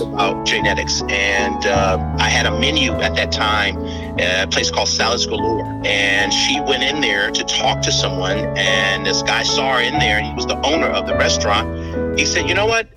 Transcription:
grand piano
Already playing: C#2 A3 C#4 E4 C#5 D5 E5
0.17 A3 C#4 A4
0.21 E4
0.59 D2 A5
1.00 B3 F#4
1.35 A3 B3 F#4 G#5
1.72 D#2 F#5
2.13 C4 A4
2.49 A3 C4 A4 C5
2.89 E2 E5
3.34 C#4 A4
3.75 A3 C#4 A4
4.16 E2
4.58 B3 B4
4.99 G#3 B3 B4
5.36 A1 A5
5.81 C#4 A4
6.17 A3 C#4 A4 G#5
6.54 A3 C#4 F#5
6.59 A4
6.93 C#4 A4
7.27 A3 C#4 A4
7.60 C#2 E5
7.98 C#4 A4
8.30 A3 C#4 A4 D5
8.66 A3 C#5
8.70 C#4 A4
9.08 C#4 A4
9.48 A3 C#4 A4
9.94 D2 F#5
10.37 B3 F#4
10.73 A3 B3 F#4 E5
11.11 E2 D5
11.55 B3 E4
11.94 G#3 B3 E4 B4
12.38 A1 A4

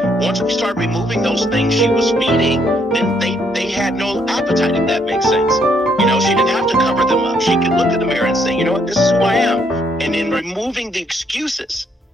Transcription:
upright piano
Already playing: D4 D5
0.03 B1
0.39 A3 B3 D4
0.77 A#1
1.14 G#3 A#3 C4 D4 G4
1.41 A3 A4
1.52 A1
1.79 A#3 A#4
1.90 A3 C4 G4
2.16 C4 C5
2.27 E1 E2 E4 E5
2.64 A3 C4 D4 G4 D5
2.91 A#3 A#4
3.02 G2
3.39 G3 A#3 F4
3.77 C2
4.14 A#3 C4 E4
4.38 D4 D5
4.50 F2 A3
4.75 E4 E5
4.86 A3 D4 F4 F5
5.12 G4 G5
5.24 D2 A4 A5
5.48 C5 C6
5.61 C4 D4 F#4 D5 D6
5.86 C5 C6
5.98 G2 A#4 A#5
6.24 G4 G5
6.36 A#3 F4 G4 C5 C6
6.61 A#4 A#5
6.73 C2 C5 C6
6.91 A#5
6.97 C5 C6
7.10 A#3 C4 E4 A#4 A#5
7.34 A4 A5
7.47 F2 G4 G5
7.71 F4 F5
7.83 F3 A3 E4 E5
8.08 D4 D5
8.21 C2 C4 C5
8.58 F3 A3 E4
8.96 B1 D4 D5
9.20 G4 G5
9.32 A3 B3 D4 F4 F5
9.58 E4 E5
9.70 E2
10.06 G#3 D4 E4
10.32 C4 C5

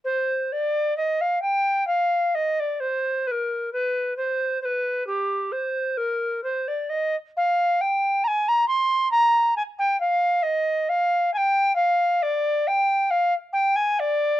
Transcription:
recorder
0.04 C5
0.52 D5
0.97 D#5
1.21 F5
1.42 G5
1.87 F5
2.35 D#5
2.60 D5
2.80 C5
3.27 B4
3.31 A#4
3.73 B4
4.17 C5
4.62 B4 C5
5.06 G4
5.52 C5
5.97 A#4
6.43 C5
6.68 D5
6.89 D#5
7.37 F5
7.81 G5
8.24 G#5 A#5
8.48 A#5
8.68 C6
9.11 A#5
9.56 G#5
9.79 G5
10.00 F5
10.43 D#5
10.89 F5
11.34 G5 G#5
11.75 F5
12.22 D5
12.67 G5
13.11 F5
13.53 G5
13.76 G#5
14.00 D5

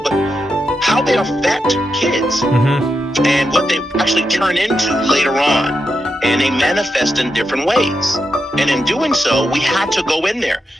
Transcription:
honky-tonk piano
Already playing: A4 A5
0.11 G1 G2 G4 G5
0.50 D3 B3 D4 A4 A5
0.68 B4 B5
0.88 D2 D3
1.06 G4 G5
1.27 D3 B3 D4
1.46 A4 A5
1.64 G2 B3 B4 B5
2.03 A2 C4
2.22 C5 C6
2.42 B2 D4 B4 B5
2.79 C3 E4
3.17 D2 D3 C5 C6
3.56 F#3 C4 D4 D5 D6
3.94 A1 A2
4.32 F#3 C4 D4
4.70 A1 A2 F#5 F#6
4.90 E5 E6
5.09 F#3 C4 D4 D5 D6
5.47 D2 D3 E5 E6
5.67 F#5 F#6
5.87 F#3 C4 D4 E5 E6
6.05 F#5 F#6
6.24 G1 G2
6.62 G3 B3 D4 G5 G6
7.01 D2 D3
7.38 G3 B3 D4
7.76 G1 G2 D5 D6
8.14 G3 B3 D4 E5 E6
8.34 D5 D6
8.53 D2 D3
8.72 B4 B5
8.92 G3 B3 D4
9.11 D5 D6
9.31 C2 C3 C5 C6
9.69 G3 C4 E4 B4 B5
9.87 A4 A5
10.06 G1 G2

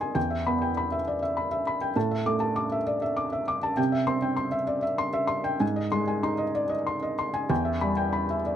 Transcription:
felt piano
Already playing: G#2 C4 D5 D#5 C6
0.00 G#5
0.15 E2 G5
0.30 E5
0.47 B3 B5
0.62 G5
0.77 B5
0.92 E5
1.07 D5
1.23 E5
1.37 B5
1.51 E5
1.67 B5
1.81 G5
1.96 A2 A5
2.11 E5
2.26 A3 D6
2.40 A5
2.56 D6
2.72 E5
2.87 D5
3.02 E5
3.17 D6
3.33 E5
3.48 D6
3.63 A5
3.77 C3 G5
3.92 E5
4.07 C4 C6
4.22 G5
4.36 C6
4.52 E5
4.67 D5
4.82 E5
4.98 C6
5.13 E5
5.27 C6
5.44 G5
5.60 G#2 G#5
5.76 D#5
5.92 G#3 C6
6.08 G#5
6.23 D#4 C6
6.38 D#5
6.55 D5
6.69 D#5
6.87 C6
7.03 D#5
7.19 C6
7.34 G#5
7.50 E2 G5
7.65 E5
7.81 G3 B5
7.97 G5
8.13 B5
8.30 E5
8.46 D5

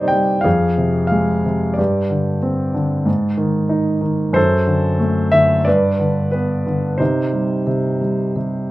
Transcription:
grand piano
Already playing: C3 G3 D#4 G4 C5 D#5
0.00 D5
0.08 G5
0.12 G3
0.41 G#4 F5
0.45 F2
0.78 C3
1.07 F5
1.12 G#3
1.45 C3
1.74 G4 D5
1.78 G2
2.10 D3
2.42 C4
2.74 D3
3.06 G#2
3.37 D#3
3.69 D#4
4.01 D#3
4.33 F#2 A4 C5
4.67 D3
4.99 A3
5.32 D3 E5
5.65 G2 B4 D5
6.00 D3
6.31 B3 B4
6.67 D3
6.98 C3 D#4 C5
7.33 G3
7.67 C3
8.01 G3
8.36 C3

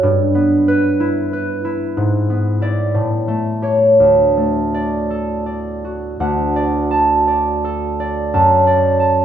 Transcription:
harp
0.03 G2
0.35 B3
0.68 B4
1.00 E4
1.33 B4
1.65 E4
1.97 G#2
2.30 B3
2.61 E4 D5
2.94 A2
3.28 A3
3.62 G4 C#5
4.00 D2
4.37 A3
4.74 D5
5.10 A4
5.46 D5
5.85 F#4
6.20 D2 F#5
6.56 D5
6.91 A5
7.28 D5
7.65 A4
8.00 D5
8.34 F#2 A5
8.67 D5
9.00 A5

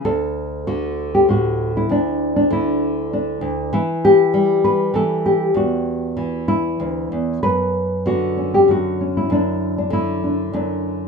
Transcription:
nylon-string guitar
0.05 D2 A4
0.67 D3 F#4
1.15 G4
1.29 A2 F#4
1.77 E4
1.89 D2 D4
2.36 D4
2.51 D3 E4
3.13 D4
3.41 D2
3.73 E3 E4
4.05 G4
4.34 G3
4.64 B4
4.94 E3 A4
5.26 G4
5.54 E2 F#4
6.17 E3
6.48 E4
6.80 D2
7.12 E2
7.43 F#2 B4
8.06 D3 F#4
8.37 C#4
8.54 G4
8.68 F#2 F#4
9.01 C#4
9.17 E4
9.30 F#2 D4
9.78 D4
9.90 D3 E4
10.24 D4
10.53 F#2 D4

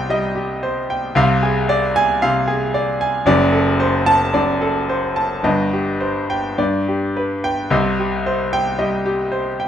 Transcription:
grand piano
Already playing: C2 C3 G4 C5 D#5 G5
0.10 G3 D#5
0.35 G4
0.63 C5
0.90 G5
1.15 C2 C3 F5
1.43 G#4
1.69 D5
1.96 G#5
2.22 C3 F5
2.48 G#4
2.74 D5
3.01 G#5
3.26 F#1 F#2 D5
3.52 A4
3.80 C5
4.06 A5
4.34 F#2 D5
4.61 A4
4.89 C5
5.16 A5
5.43 G1 G2 D#5
5.73 G4
6.00 C5
6.30 G5
6.58 G2 D5
6.88 G4
7.17 B4
7.44 G5
7.70 C2 C3 D#5
7.99 G4
8.26 C5
8.53 G5
8.79 G3 D#5
9.06 G4
9.32 C5
9.60 G5

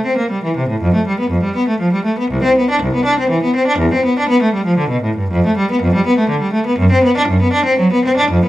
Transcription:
cello
0.06 C4
0.17 A#3
0.30 G3
0.44 E3
0.57 C3
0.69 A2
0.81 F2
0.94 A3
1.07 G3
1.20 B3
1.30 F2
1.43 G3
1.56 B3
1.68 A3
1.80 F3
1.93 G3
2.05 A3
2.19 B3
2.31 C2
2.43 C4
2.58 B3
2.70 D4
2.83 C2
2.94 B3
3.05 D4
3.19 C4
3.30 E3
3.43 B3
3.56 C4
3.67 D4
3.78 E2
3.93 C4
4.05 B3
4.19 D4
4.29 B3
4.42 A3
4.54 G3
4.65 F3
4.78 D3
4.89 B2
5.03 A2
5.17 G2
5.31 F2
5.46 A3
5.57 G3
5.71 B3
5.82 F2
5.94 G3
6.06 B3
6.18 A3
6.30 D3
6.41 G3
6.53 A3
6.66 B3
6.79 F#2
6.92 C4
7.04 B3
7.17 D4
7.28 F#2
7.42 B3
7.53 D4
7.65 C4
7.79 F#3
7.92 B3
8.05 C4
8.17 D4
8.31 F2
8.45 B3

